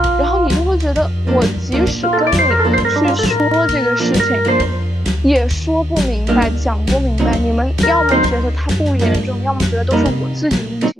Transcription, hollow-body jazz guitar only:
X:1
M:4/4
L:1/8
Q:"Swing" 1/4=132
K:Gm
V:1 name="Hollow-body jazz guitar"
z4 z [F,B,D] z [F,B,D] | z3 [F,B,D] z4 | z [F,B,D] z [F,B,D] z4 | z3 [E,G,B,D] z3 [D,^F,CE] |
z3 [D,^F,CE] z3 [=F,B,D] | z3 [G,B,E] z3 [D,^F,CE] |]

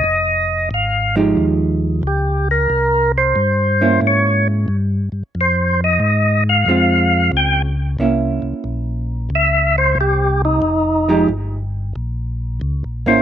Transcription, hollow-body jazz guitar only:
X:1
M:4/4
L:1/8
Q:"Swing" 1/4=91
K:Fm
V:1 name="Hollow-body jazz guitar"
z3 [F,A,EG]3 z2 | z3 [B,D=E]3 z2 | z4 [A,CF]3 z | [B,D=E]4- [B,DE] z3 |
z [F,A,EG] z4 z [B,D=E] |]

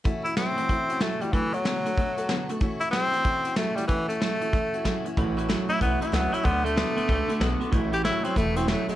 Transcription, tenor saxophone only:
X:1
M:4/4
L:1/8
Q:"Swing" 1/4=188
K:A
V:1 name="Tenor saxophone"
z E =C4 A, =G, | E, F,6 z | z E =C4 A, =G, | E, A,6 z |
z3 E B, E B, E | B, A,6 z | z =G E =C A, C A, A, |]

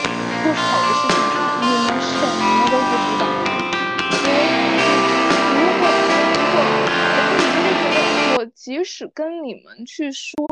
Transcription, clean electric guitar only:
X:1
M:4/4
L:1/8
Q:1/4=114
K:F
V:1 name="Clean electric guitar"
B,, B, F D D, D F F, | F, G, G C F, C G C | C, B, G E G, E G E | D, A, F D D, D F D |]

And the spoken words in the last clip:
不好的事情的时候，你们什么都不知道，你们，你如果，然后如果，然后你就会觉得，我即使跟你们去说